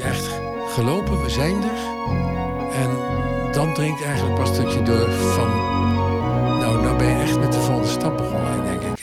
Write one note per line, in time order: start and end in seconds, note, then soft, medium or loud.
0.00 0.44 F#1 medium
0.00 0.44 F#2 medium
0.00 2.10 A#3 soft
0.00 2.07 C#5 medium
0.00 0.10 C#5 medium
0.04 2.05 A#3 medium
0.04 3.97 C#4 soft
0.04 0.12 F#5 medium
0.29 0.35 F5 medium
0.29 0.54 G#5 medium
0.54 0.93 A#3 soft
0.54 0.93 C#4 soft
0.54 0.93 A#4 soft
0.54 0.93 C#5 soft
0.54 0.61 F#5 medium
0.54 0.80 A#5 medium
0.81 1.06 F#5 medium
0.81 1.06 A#5 medium
1.06 1.47 C#2 medium
1.06 1.12 A#5 medium
1.06 1.32 C#6 medium
1.32 1.38 G#5 medium
1.32 1.58 B5 medium
1.58 1.96 A#3 soft
1.58 1.95 C#4 soft
1.58 1.95 A#4 medium
1.58 1.95 C#5 medium
1.58 1.83 F#5 medium
1.58 1.83 A#5 medium
1.83 2.08 A#5 medium
1.83 2.08 C#6 medium
2.08 2.49 F1 medium
2.08 2.49 F2 medium
2.08 3.97 B3 medium
2.08 3.97 C#5 medium
2.08 2.34 F5 medium
2.08 2.34 G#5 medium
2.34 2.59 F#5 medium
2.34 2.42 A#5 medium
2.59 2.98 B3 medium
2.59 2.98 C#4 medium
2.59 2.98 G#4 medium
2.59 2.98 C#5 medium
2.59 2.86 F5 medium
2.59 2.67 G#5 medium
2.86 2.92 D#5 medium
2.86 3.11 F#5 medium
3.11 3.52 F1 medium
3.11 3.52 F2 medium
3.11 3.62 C#5 medium
3.11 3.63 F5 medium
3.63 4.01 B3 medium
3.63 4.01 C#4 medium
3.63 4.01 G#4 medium
3.63 4.01 C#5 medium
3.63 3.86 G#5 medium
3.63 3.88 C#6 medium
3.88 3.94 G#5 medium
3.88 4.14 B5 medium
4.13 4.59 F#1 medium
4.13 4.59 F#2 medium
4.13 4.26 F#3 medium
4.13 6.23 A#3 medium
4.13 6.17 A#3 medium
4.13 6.17 C#4 medium
4.13 4.26 C#4 medium
4.13 4.25 A#4 soft
4.13 4.26 C#5 soft
4.13 6.17 C#5 medium
4.13 4.20 F#5 medium
4.13 4.39 A#5 medium
4.26 4.40 A#3 soft
4.26 4.39 F#4 soft
4.26 4.38 A#4 soft
4.39 4.53 F#3 medium
4.39 4.53 C#4 soft
4.39 4.51 A#4 soft
4.39 4.52 C#5 soft
4.39 4.46 A#5 medium
4.39 4.48 C#6 medium
4.52 4.66 A#3 soft
4.52 4.65 F#4 soft
4.52 4.63 A#4 soft
4.64 5.11 F#1 medium
4.64 5.11 F#2 medium
4.64 4.77 F#3 soft
4.64 4.77 C#4 soft
4.64 4.76 A#4 medium
4.64 4.77 C#5 medium
4.64 4.72 B5 medium
4.64 4.73 D#6 medium
4.77 4.91 A#3 soft
4.77 4.91 F#4 soft
4.77 4.89 A#4 soft
4.90 5.04 F#3 soft
4.90 5.04 C#4 soft
4.90 5.02 A#4 soft
4.90 5.04 C#5 medium
4.90 4.97 C#6 medium
4.90 5.17 F6 medium
5.03 5.18 A#3 medium
5.03 5.17 F#4 medium
5.03 5.16 A#4 soft
5.17 5.63 F#1 medium
5.17 5.63 F#2 medium
5.17 5.30 F#3 medium
5.17 5.30 C#4 soft
5.17 5.29 A#4 medium
5.17 5.29 C#5 medium
5.17 5.93 B5 medium
5.17 5.93 D#6 medium
5.31 5.44 A#3 soft
5.31 5.43 F#4 medium
5.31 5.42 A#4 soft
5.43 5.57 F#3 soft
5.43 5.57 C#4 soft
5.43 5.56 A#4 soft
5.43 5.56 C#5 soft
5.57 5.70 A#3 soft
5.57 5.69 F#4 soft
5.57 5.68 A#4 soft
5.69 6.15 F#1 medium
5.69 6.15 F#2 medium
5.69 5.82 F#3 soft
5.69 5.82 C#4 soft
5.69 5.81 A#4 soft
5.69 5.81 C#5 soft
5.82 5.96 A#3 soft
5.82 5.95 F#4 soft
5.82 5.93 A#4 soft
5.95 6.09 F#3 soft
5.95 6.09 C#4 soft
5.95 6.07 A#4 soft
5.95 6.08 C#5 soft
5.95 6.21 A#5 medium
5.95 6.21 C#6 medium
6.08 6.21 A#3 soft
6.08 6.21 F#4 soft
6.08 6.21 A#4 soft
6.20 6.67 B1 medium
6.20 6.66 B2 medium
6.20 6.34 D#3 medium
6.20 8.29 F#3 medium
6.20 7.25 F#3 medium
6.20 8.28 D#4 medium
6.20 6.33 D#4 medium
6.20 6.34 D#4 medium
6.20 6.33 B4 medium
6.20 7.23 D#5 medium
6.20 6.47 F#5 medium
6.20 6.29 B5 medium
6.33 6.47 F#3 soft
6.33 6.47 B3 soft
6.33 6.46 F#4 soft
6.33 6.46 D#5 soft
6.46 6.60 D#3 soft
6.46 6.59 D#4 soft
6.46 6.60 D#4 soft
6.46 6.59 B4 soft
6.46 6.72 B5 medium
6.46 6.72 D#6 medium
6.59 6.73 F#3 soft
6.59 6.73 B3 soft
6.59 6.72 F#4 soft
6.59 6.72 D#5 soft
6.72 7.19 B1 medium
6.72 7.19 B2 medium
6.72 6.85 D#3 soft
6.72 6.84 D#4 soft
6.72 6.85 D#4 soft
6.72 6.85 B4 medium
6.72 6.78 A#5 medium
6.72 6.99 C#6 medium
6.85 7.00 F#3 soft
6.85 7.00 B3 soft
6.85 6.98 F#4 soft
6.85 6.98 D#5 soft
6.98 7.12 D#3 soft
6.98 7.11 D#4 medium
6.98 7.12 D#4 soft
6.98 7.11 B4 soft
6.98 7.24 G#5 medium
6.98 7.07 B5 medium
7.12 7.26 F#3 soft
7.12 7.26 B3 soft
7.12 7.25 F#4 soft
7.12 7.25 D#5 soft
7.25 7.71 B1 soft
7.25 7.71 B2 medium
7.25 7.38 D#3 soft
7.25 7.77 F#3 medium
7.25 7.37 D#4 medium
7.25 7.38 D#4 soft
7.25 7.37 B4 medium
7.25 7.76 D#5 medium
7.25 7.51 B5 medium
7.25 7.34 D#6 medium
7.37 7.52 F#3 soft
7.37 7.52 B3 soft
7.37 7.51 F#4 soft
7.37 7.51 D#5 soft
7.51 7.64 D#3 soft
7.51 7.64 D#4 soft
7.51 7.64 B4 soft
7.51 7.76 F#5 medium
7.51 7.77 A#5 medium
7.64 7.78 F#3 soft
7.64 7.78 B3 soft
7.64 7.77 F#4 soft
7.64 7.77 D#5 soft
7.77 8.23 B1 medium
7.77 8.23 B2 medium
7.77 7.89 D#3 soft
7.77 8.31 F#3 medium
7.77 7.89 D#4 soft
7.77 7.89 B4 soft
7.77 8.28 D#5 medium
7.77 8.03 F#5 soft
7.77 8.04 B5 medium
7.90 8.03 F#3 soft
7.90 8.03 B3 soft
7.90 8.03 F#4 soft
7.90 8.03 D#5 soft
8.03 8.17 D#3 soft
8.03 8.16 D#4 soft
8.03 8.17 D#4 soft
8.03 8.16 B4 soft
8.16 8.29 F#3 soft
8.16 8.30 B3 soft
8.16 8.29 F#4 soft
8.16 8.29 D#5 soft
8.29 8.76 B1 soft
8.29 8.76 B2 medium
8.29 8.78 G#3 soft
8.29 8.42 G#3 medium
8.29 8.82 G#3 soft
8.29 8.79 D#4 soft
8.29 8.42 D#4 medium
8.29 8.41 B4 soft
8.29 8.54 C#5 medium
8.29 8.82 D#5 soft
8.29 8.54 F5 medium
8.42 8.56 D#3 soft
8.42 8.56 B3 soft
8.42 8.56 G#4 soft
8.42 8.56 D#5 soft
8.55 8.69 G#3 soft
8.55 8.69 D#4 soft
8.55 8.69 B4 soft
8.55 8.83 B4 soft
8.55 8.83 D#5 medium
8.69 8.83 D#3 soft
8.69 8.83 B3 soft
8.69 8.82 G#4 soft
8.69 8.82 D#5 soft
8.81 8.96 B1 medium
8.81 8.96 B2 medium
8.81 8.96 G#3 soft
8.81 8.96 G#3 medium
8.81 8.95 G#3 soft
8.81 8.96 D#4 soft
8.81 8.95 D#4 soft
8.81 8.94 B4 soft
8.81 8.96 D#5 soft
8.81 8.91 G#5 medium